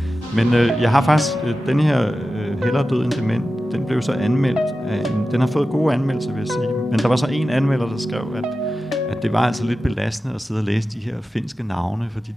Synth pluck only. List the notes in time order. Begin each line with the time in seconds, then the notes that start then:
Already playing: A#4
0.70 D#5
1.17 C#5
2.62 B4
4.56 D#5
5.05 C#5
6.50 B4
8.44 D#5
8.91 C#5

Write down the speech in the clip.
Men øh, jeg har faktisk, øh, den her øh, Heller død end dement, den blev så anmeldt af en, den har fået gode anmeldelser, vil jeg sige. Men der var så en anmelder, der skrev, at, at det var altså lidt belastende at sidde og læse de her finske navne, fordi